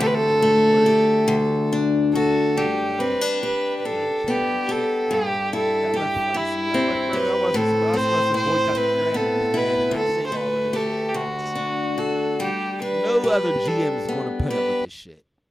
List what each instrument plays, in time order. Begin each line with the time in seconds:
Already playing: steel-string acoustic guitar A3
0.00 steel-string acoustic guitar D2, fiddle A4
0.06 fiddle B4
0.15 fiddle A4
0.42 steel-string acoustic guitar A3
0.86 steel-string acoustic guitar G4
1.28 steel-string acoustic guitar D2
1.73 steel-string acoustic guitar D4
2.13 steel-string acoustic guitar F#4, fiddle A4
2.57 steel-string acoustic guitar G3, fiddle G4
2.99 steel-string acoustic guitar C4, fiddle B4
3.21 steel-string acoustic guitar D4
3.43 steel-string acoustic guitar G4, fiddle B4
3.78 fiddle B4
3.85 steel-string acoustic guitar D4, fiddle A4
4.20 fiddle A4
4.28 steel-string acoustic guitar B3, fiddle G4
4.69 steel-string acoustic guitar G4, fiddle A4
5.11 steel-string acoustic guitar G2, fiddle G4
5.53 steel-string acoustic guitar E4, fiddle A4
5.94 steel-string acoustic guitar G4, fiddle G4
6.34 steel-string acoustic guitar E4, fiddle E4
6.74 steel-string acoustic guitar C4
7.13 steel-string acoustic guitar G4, fiddle B4
7.54 steel-string acoustic guitar A2, fiddle A4
7.93 steel-string acoustic guitar C4, fiddle C5
8.34 steel-string acoustic guitar E4, fiddle C5
8.75 steel-string acoustic guitar C4, fiddle B4
9.14 steel-string acoustic guitar B3, fiddle A4
9.54 steel-string acoustic guitar E4, fiddle B4
9.91 steel-string acoustic guitar D2
9.96 fiddle A4
10.27 fiddle C5
10.32 steel-string acoustic guitar A3, fiddle B4
10.73 steel-string acoustic guitar G4, fiddle A4
11.09 fiddle G4
11.14 steel-string acoustic guitar D2, fiddle F#4
11.55 steel-string acoustic guitar D4
11.98 steel-string acoustic guitar F#4, fiddle A4
12.40 steel-string acoustic guitar G3, fiddle G4
12.81 steel-string acoustic guitar D4, fiddle B4
13.24 steel-string acoustic guitar G4, fiddle B4
13.65 steel-string acoustic guitar D4, fiddle A4
14.09 steel-string acoustic guitar B3
14.49 steel-string acoustic guitar G4, fiddle B4